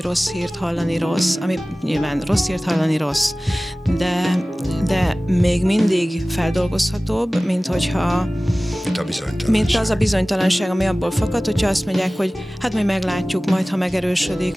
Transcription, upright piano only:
0.00 0.73 D3 medium
0.00 0.74 F3 medium
0.00 0.75 G3 medium
0.00 0.77 C4 medium
0.00 0.78 E5 medium
0.75 1.87 D3 medium
0.75 1.93 F3 soft
0.75 1.94 G3 soft
0.80 1.94 C4 medium
0.80 1.95 E4 medium
1.88 4.56 D3 medium
1.88 4.58 E3 medium
1.94 4.59 G#3 medium
1.94 4.60 B3 medium
1.99 3.47 E4 medium
3.88 4.23 C#4 medium
4.24 4.47 C#4 medium
4.24 4.47 E4 medium
4.49 4.67 E4 soft
4.49 4.85 G#4 medium
4.58 7.64 C#3 medium
4.58 7.66 E3 medium
4.64 7.67 G3 medium
4.64 7.68 A3 medium
4.69 7.70 E4 medium
7.65 10.72 C3 medium
7.65 10.73 F3 medium
7.71 10.74 G3 medium
7.71 10.76 A3 medium
7.76 10.77 D4 medium
11.12 13.03 D3 medium
11.12 13.04 F3 medium
11.18 13.06 G3 medium
11.18 13.07 C4 medium
11.23 13.09 E4 medium
13.06 14.18 D3 medium
13.06 14.24 F3 soft
13.06 14.25 G3 medium
13.06 14.25 C4 medium
13.12 14.26 F4 medium
14.20 14.54 D3 medium
14.20 14.54 E3 medium
14.25 14.54 G#3 medium
14.25 14.54 B3 medium
14.31 14.54 E4 medium

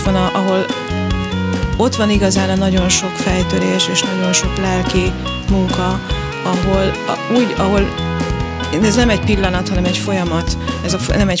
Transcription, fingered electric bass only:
0.06 0.22 C#2 medium
0.90 1.22 F#2 medium
1.32 1.56 F#2 medium
1.63 1.71 C#2 medium
1.73 2.05 F#2 medium
2.15 2.34 G#2 medium
2.36 2.54 F#2 medium
2.57 2.75 E2 medium
2.78 2.93 E2 medium
3.29 3.37 E2 medium
3.41 3.56 E2 medium
4.45 4.60 B1 medium
4.64 4.88 B1 medium
4.97 5.04 F#2 medium
5.07 5.38 B1 medium
5.48 5.96 B1 medium
6.10 6.26 C#2 loud
6.64 6.71 C#2 medium
6.74 6.89 C#2 medium
7.58 7.89 E2 medium
7.98 8.22 E2 medium
8.30 8.37 B1 medium
8.41 8.72 E2 medium
8.81 9.29 E2 medium
9.44 9.52 E2 medium
9.55 9.70 G#2 medium
9.75 10.15 G#2 medium
10.26 10.42 E2 medium
10.48 10.95 E2 medium
11.10 11.18 C#2 medium
11.20 11.33 C#2 medium

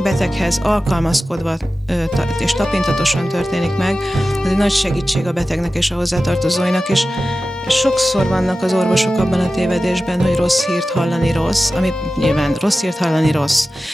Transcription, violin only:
0.00 0.13 C5 medium
0.11 0.87 A#4 medium
2.06 2.15 C5 medium
2.14 2.53 A#4 medium
2.52 2.66 C5 medium
2.64 3.16 D5 loud
3.15 5.66 G4 medium
6.18 6.58 C5 medium
6.56 6.93 D5 medium
6.94 7.70 A#4 medium
7.69 8.21 C5 loud
8.19 8.71 A#4 medium
8.70 9.21 A4 medium
9.20 9.65 G4 medium
9.64 9.73 C5 medium
9.72 10.09 A#4 medium
10.22 10.61 C5 medium
10.59 10.91 D5 medium
10.90 10.99 C5 medium
10.97 11.74 A#4 medium
11.73 12.25 C5 loud
12.23 12.51 D5 medium
12.49 12.63 C5 medium
12.62 13.86 A#4 medium

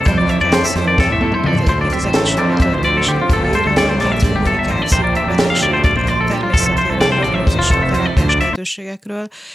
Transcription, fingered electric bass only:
0.06 0.38 F2 medium
0.41 0.62 F2 medium
0.75 1.07 F2 medium
1.10 1.31 A2 medium
1.45 1.56 F2 medium
1.67 1.89 D2 medium
2.03 2.38 A1 medium
2.38 2.69 F2 medium
2.73 3.04 D2 medium
3.07 3.17 D3 medium
3.30 3.51 G1 medium
3.66 4.00 D2 medium
4.00 4.31 A#1 medium
4.35 4.66 G1 medium
4.69 4.79 A1 medium
4.92 5.13 A#1 medium
5.26 5.61 F2 medium
5.61 5.93 D2 medium
5.95 6.28 A#1 medium
6.30 6.41 A#2 medium
6.54 6.75 F1 medium
6.89 7.25 C2 medium
7.25 7.56 A1 medium
7.59 7.91 F1 medium
7.94 8.05 F2 medium
8.17 8.38 D2 medium

